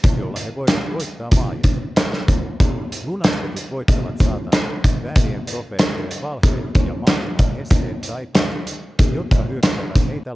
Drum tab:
HH |x-x-x-x-x-x-x-x-|x-x-x-x-x-x-x-x-|x-x-x-x-x-x-x-x-|x-x-x-x-x-x-x-x-|
SD |----o-------oo--|----o-------o---|----o-------o---|----o-------o---|
BD |o-------o-o---o-|o-------o-o---o-|o-------o-o---o-|o-------o-o---o-|